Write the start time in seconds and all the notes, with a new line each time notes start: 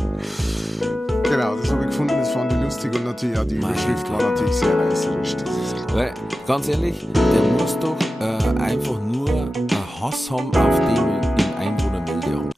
Already playing: F#3 G#3 D4 F#4 G#4
0.00 G#1
0.24 closed hi-hat
0.39 A1, kick, closed hi-hat
0.81 B3 B4, closed hi-hat
1.09 C#2 A3 A4, kick, closed hi-hat
1.24 B3 B4, cross-stick, closed hi-hat
1.53 C#2
1.64 C#2 G#3, kick, closed hi-hat
1.68 B3 C#4
1.93 closed hi-hat
2.08 E4 E5, closed hi-hat
2.50 A1, kick, cross-stick, closed hi-hat
2.78 A2, closed hi-hat
2.93 cross-stick, closed hi-hat
3.21 closed hi-hat
3.35 D2, kick, closed hi-hat
3.62 closed hi-hat
3.76 F#3 F#4, closed hi-hat
4.05 cross-stick
4.19 B3 B4, closed hi-hat
4.47 C#2, kick, closed hi-hat
4.62 E3 F#3 A3 C#4 A4, cross-stick, closed hi-hat
4.91 C#2, closed hi-hat
5.02 C#2, closed hi-hat
5.31 closed hi-hat
5.46 B1 F#3 F#4, closed hi-hat
5.75 closed hi-hat
5.88 kick, cross-stick, closed hi-hat
6.16 A1, closed hi-hat
6.30 cross-stick, closed hi-hat
6.58 C#2, closed hi-hat
6.73 G#1, kick, closed hi-hat
7.00 A1, closed hi-hat
7.14 B1 C#3 F#3 B3 E4 A4, kick, closed hi-hat, crash
7.43 snare
7.59 D4, closed hi-hat
7.85 D2, closed hi-hat
8.01 muted clean electric guitar stroke, snare, closed hi-hat
8.29 D2
8.40 D2, kick, closed hi-hat
8.44 B3
8.69 A3, closed hi-hat
8.85 muted clean electric guitar stroke, closed hi-hat
9.14 closed hi-hat
9.27 B1 B3, kick, closed hi-hat
9.54 B2 B3, closed hi-hat
9.69 muted clean electric guitar stroke, snare, closed hi-hat
9.96 closed hi-hat
10.11 D4, closed hi-hat
10.38 D4, closed hi-hat
10.53 E2 C#3 F#3 B3 E4 G#4, kick, closed hi-hat
10.81 snare
10.96 F#4, closed hi-hat
11.23 D2, kick, closed hi-hat
11.39 snare, closed hi-hat
11.66 D4
11.78 kick, closed hi-hat
11.82 muted clean electric guitar stroke
12.07 B3, closed hi-hat
12.22 D2 D4, closed hi-hat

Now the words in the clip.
Genau, das habe ich gefunden, das fand ich lustig und natürlich auch die Mein Überschrift war Gott, natürlich sehr reißerisch, das ist klar. Weil, ganz ehrlich, der muss doch äh, einfach nur einen Hass haben auf dem im Einwohnermeldeamt.